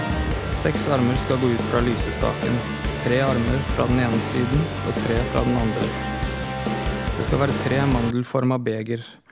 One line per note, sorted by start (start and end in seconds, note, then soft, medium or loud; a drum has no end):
0.00 0.30 A#3 medium
0.00 0.29 D#4 medium
0.00 0.29 A#4 medium
0.00 0.10 A#4 loud
0.10 0.30 D#2 loud
0.10 0.31 D#3 medium
0.10 0.31 A#3 medium
0.10 0.28 D#4 medium
0.10 0.31 D#4 loud
0.10 0.28 A#4 medium
0.10 0.28 D#5 medium
0.10 floor tom loud
0.20 floor tom medium
0.31 0.50 G1 medium
0.31 0.52 G2 medium
0.31 0.53 D3 medium
0.31 0.53 G3 medium
0.31 kick loud
0.31 closed hi-hat medium
0.52 0.71 G1 medium
0.52 0.73 G2 medium
0.52 0.73 D3 medium
0.52 0.74 G3 medium
0.52 kick medium
0.52 closed hi-hat medium
0.73 0.92 G1 medium
0.73 0.93 G2 medium
0.73 0.93 D3 medium
0.73 0.94 G3 loud
0.73 snare loud
0.73 closed hi-hat medium
0.73 tambourine loud
0.94 1.13 G1 medium
0.94 1.13 G2 medium
0.94 1.14 D3 medium
0.94 1.14 G3 medium
0.94 closed hi-hat medium
1.15 1.34 G1 medium
1.15 1.35 G2 medium
1.15 1.35 D3 medium
1.15 1.36 G3 loud
1.15 kick medium
1.15 closed hi-hat medium
1.36 1.56 G1 medium
1.36 1.55 G2 medium
1.36 1.56 D3 medium
1.36 1.56 G3 loud
1.36 closed hi-hat medium
1.56 1.77 G1 medium
1.56 1.77 G2 medium
1.56 1.77 D3 loud
1.56 1.77 G3 loud
1.56 snare loud
1.56 closed hi-hat medium
1.56 tambourine loud
1.78 1.98 G1 medium
1.78 1.98 G2 medium
1.78 1.97 D3 medium
1.78 1.99 G3 medium
1.78 kick medium
1.78 closed hi-hat medium
1.98 2.19 D2 medium
1.98 2.20 D3 medium
1.98 2.21 A3 medium
1.98 2.22 D4 loud
1.98 kick loud
1.98 closed hi-hat medium
2.21 2.40 D2 medium
2.21 2.40 D3 medium
2.21 2.41 A3 medium
2.21 2.42 D4 medium
2.21 kick medium
2.21 closed hi-hat medium
2.41 2.80 D2 medium
2.41 2.62 D3 medium
2.41 2.62 A3 loud
2.41 2.62 D4 loud
2.41 snare loud
2.41 closed hi-hat medium
2.41 tambourine medium
2.63 2.84 D3 medium
2.63 2.84 A3 medium
2.63 2.84 D4 medium
2.63 closed hi-hat medium
2.84 3.03 D2 medium
2.84 3.04 D3 medium
2.84 3.04 A3 loud
2.84 3.05 D4 medium
2.84 kick medium
2.84 closed hi-hat medium
3.05 3.25 D2 medium
3.05 3.25 D3 medium
3.05 3.25 A3 medium
3.05 3.25 D4 loud
3.05 closed hi-hat medium
3.26 3.65 F1 medium
3.26 3.45 D3 medium
3.26 3.46 A3 loud
3.26 3.47 D4 loud
3.26 snare loud
3.26 closed hi-hat medium
3.26 tambourine loud
3.47 3.67 D3 medium
3.47 3.68 A3 medium
3.47 3.68 D4 medium
3.47 kick medium
3.47 closed hi-hat soft
3.68 3.88 G1 medium
3.68 3.89 G2 loud
3.68 3.90 D3 loud
3.68 3.91 G3 loud
3.68 kick loud
3.68 closed hi-hat medium
3.90 4.09 G1 medium
3.90 4.09 G2 medium
3.90 4.10 D3 medium
3.90 4.12 G3 medium
3.90 kick medium
3.90 closed hi-hat medium
4.02 snare soft
4.10 4.29 G1 medium
4.10 4.31 G2 medium
4.10 4.31 D3 loud
4.10 4.33 G3 loud
4.10 snare medium
4.10 closed hi-hat medium
4.10 tambourine loud
4.31 4.51 G1 medium
4.31 4.52 G2 medium
4.31 4.54 D3 medium
4.31 4.55 G3 medium
4.31 closed hi-hat medium
4.54 4.72 G1 medium
4.54 4.74 G2 medium
4.54 4.75 D3 medium
4.54 4.76 G3 medium
4.54 kick medium
4.54 closed hi-hat medium
4.73 4.92 G1 medium
4.73 4.95 G2 medium
4.73 4.95 D3 medium
4.73 closed hi-hat medium
4.77 4.96 G3 medium
4.93 5.13 G1 medium
4.93 5.16 G2 medium
4.93 5.16 D3 loud
4.93 5.17 G3 loud
4.93 snare loud
4.93 closed hi-hat medium
4.93 tambourine loud
5.16 5.36 C2 medium
5.16 5.35 C3 medium
5.16 5.37 G3 medium
5.16 5.36 C4 medium
5.16 kick medium
5.16 closed hi-hat medium
5.36 5.57 C2 medium
5.36 5.57 C3 loud
5.36 5.58 G3 medium
5.36 5.58 C4 loud
5.36 kick loud
5.36 closed hi-hat medium
5.58 5.78 C2 medium
5.58 5.79 C3 medium
5.58 5.81 G3 medium
5.58 5.80 C4 medium
5.58 kick medium
5.58 closed hi-hat medium
5.71 snare soft
5.80 6.18 C2 medium
5.80 6.00 C3 medium
5.80 6.01 G3 medium
5.80 6.01 C4 loud
5.80 snare loud
5.80 closed hi-hat medium
5.80 tambourine loud
6.01 6.22 C3 medium
6.01 6.22 G3 medium
6.01 6.23 C4 medium
6.01 closed hi-hat medium
6.23 6.41 C2 medium
6.23 6.42 C3 medium
6.23 6.43 G3 medium
6.23 6.43 C4 medium
6.23 kick medium
6.23 closed hi-hat medium
6.43 6.62 C2 medium
6.43 6.62 C3 medium
6.43 6.63 G3 medium
6.43 6.63 C4 medium
6.43 closed hi-hat medium
6.63 7.02 C2 medium
6.63 6.84 C3 medium
6.63 6.84 G3 loud
6.63 6.85 C4 loud
6.63 snare loud
6.63 closed hi-hat medium
6.63 tambourine loud
6.85 7.05 C3 medium
6.85 7.04 G3 medium
6.85 7.06 C4 medium
6.85 kick medium
6.85 closed hi-hat medium
7.05 7.26 G1 medium
7.05 7.25 G2 medium
7.05 7.25 D3 medium
7.05 7.26 G3 medium
7.05 kick loud
7.05 closed hi-hat medium
7.26 7.47 G1 medium
7.26 7.47 G2 medium
7.26 7.48 D3 medium
7.26 7.48 G3 medium
7.26 kick medium
7.26 closed hi-hat medium
7.48 7.68 G1 medium
7.48 7.68 G2 medium
7.48 7.69 D3 loud
7.48 7.69 G3 loud
7.48 snare medium
7.48 closed hi-hat medium
7.48 tambourine loud
7.69 7.89 G1 medium
7.69 7.90 G2 medium
7.69 7.90 D3 medium
7.69 7.90 G3 medium
7.69 closed hi-hat medium
7.91 8.10 G1 medium
7.91 8.11 G2 medium
7.91 8.11 D3 medium
7.91 8.11 G3 loud
7.91 kick medium
7.91 closed hi-hat medium